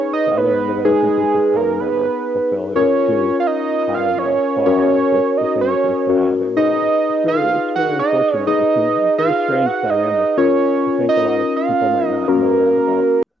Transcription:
Already playing: synth keys D#4 G#4 B4, analog synth lead C#5
0.14 analog synth lead D#5
0.37 analog synth lead B4
0.85 synth keys D#4 G#4 B4, analog synth lead G#4
1.56 analog synth lead A#4
1.80 analog synth lead B4
2.76 synth keys C#4 F4 A#4, analog synth lead C#5
3.40 analog synth lead F5
3.47 analog synth lead D#5
3.94 analog synth lead F5
4.18 analog synth lead C#5
4.66 synth keys C#4 F#4 A#4, analog synth lead C#5
5.37 analog synth lead D#5
5.61 analog synth lead C#5
6.09 synth keys C#4 F#4 A#4
6.56 synth keys D#4 G#4 B4, analog synth lead D#5
7.28 analog synth lead F5
7.76 analog synth lead F#5
7.99 analog synth lead D#5
8.47 synth keys D#4 G#4 B4, analog synth lead D#5
9.18 analog synth lead F5
9.66 analog synth lead F#5
9.90 analog synth lead D#5
10.37 synth keys C#4 F4 A#4, analog synth lead C#5
11.09 analog synth lead D#5
11.56 analog synth lead F5
12.06 analog synth lead D#5
12.28 synth keys C#4 F#4 A#4, analog synth lead A#4

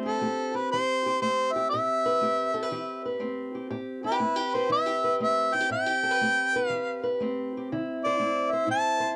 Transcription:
Already playing: steel-string acoustic guitar A2 A3 C4 C5
0.06 steel-string acoustic guitar G4, harmonica A4
0.21 steel-string acoustic guitar A3 G4
0.54 steel-string acoustic guitar G4, harmonica B4
0.72 steel-string acoustic guitar E3 G4, harmonica C5
1.06 steel-string acoustic guitar G4
1.22 steel-string acoustic guitar A3 C4, harmonica C5
1.52 steel-string acoustic guitar G4, harmonica E5
1.70 steel-string acoustic guitar A2, harmonica E5
1.74 steel-string acoustic guitar G4
2.06 steel-string acoustic guitar B4
2.21 steel-string acoustic guitar A3 G4
2.54 steel-string acoustic guitar A4
2.63 steel-string acoustic guitar B4
2.71 steel-string acoustic guitar E3 G4
3.05 steel-string acoustic guitar B4
3.20 steel-string acoustic guitar A3 C4
3.55 steel-string acoustic guitar G4
3.70 steel-string acoustic guitar A2 G4
4.04 steel-string acoustic guitar E4, harmonica B4
4.12 steel-string acoustic guitar G4
4.20 steel-string acoustic guitar A3 E4
4.36 steel-string acoustic guitar G4
4.54 steel-string acoustic guitar B4, harmonica C5
4.69 steel-string acoustic guitar E3 E4, harmonica E5
4.86 steel-string acoustic guitar G4
5.04 steel-string acoustic guitar B4
5.20 steel-string acoustic guitar A3 C4, harmonica E5
5.54 steel-string acoustic guitar E4, harmonica G5
5.60 steel-string acoustic guitar G4
5.69 steel-string acoustic guitar A2 E4, harmonica G5
5.86 steel-string acoustic guitar G4
6.03 steel-string acoustic guitar A4
6.11 steel-string acoustic guitar B4
6.21 steel-string acoustic guitar A3 G4
6.56 steel-string acoustic guitar B4
6.68 steel-string acoustic guitar E3 G4, harmonica F5
7.03 steel-string acoustic guitar B4
7.20 steel-string acoustic guitar A3 C4
7.57 steel-string acoustic guitar G4
7.72 steel-string acoustic guitar D3 E4
8.04 steel-string acoustic guitar C5, harmonica D5
8.19 steel-string acoustic guitar A3 E4
8.52 steel-string acoustic guitar C5, harmonica E5
8.66 steel-string acoustic guitar A2 E4
8.71 harmonica A5
9.00 steel-string acoustic guitar C5

